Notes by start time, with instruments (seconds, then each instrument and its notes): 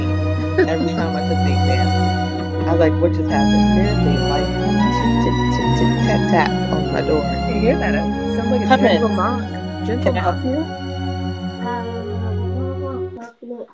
Already playing: double bass section F#2, cello section D#3, viola section D#4 B4, violin section D#5 D#6
0.21 viola section D#4 B4
0.60 cello section F3, violin section F5 F6
0.97 double bass section F#2, cello section F#3, violin section F#5 F#6
1.36 viola section D#4 B4
2.12 double bass section F#2
2.51 viola section D#4 B4
3.28 double bass section B1, cello section G#3, violin section G#5 G#6
3.67 viola section D4 F#4
3.86 cello section F3, violin section F5 F6
4.04 cello section F#3, violin section F#5 F#6
4.42 double bass section B1
4.62 cello section G#3, violin section G#5 G#6
4.81 cello section B3, viola section D4 F#4, violin section B5 B6
5.02 cello section A#3, violin section A#5 A#6
5.21 cello section B3, violin section B5 B6
5.61 double bass section C2, cello section A#3, viola section D#4 F#4, violin section A#5 A#6
6.02 cello section G#3, viola section D#4 F#4, violin section G#5 G#6
6.44 cello section F#3, violin section F#5 F#6
6.85 double bass section C#2, cello section F3, viola section C#4 G#4, violin section F5 F6
7.27 viola section C#4 G#4
7.68 cello section G#3, violin section G#5 G#6
8.11 double bass section F#2, cello section G#3, viola section C#4 A#4, violin section G#5 G#6
8.56 viola section C#4 A#4
9.45 double bass section F#2, cello section F#3, viola section D#4, violin section F#5 F#6
10.30 viola section C#4
10.74 double bass section F#2
11.59 viola section A#4
12.01 double bass section F#2, viola section G#4
12.43 viola section F#4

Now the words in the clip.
me every time i took the exam i was like what just happened? There's a light tit tit tit tit tap tap on my door. You hear that? It sounds like a Come in. gentle knock. Gentle can i help you Uh, well, chocolate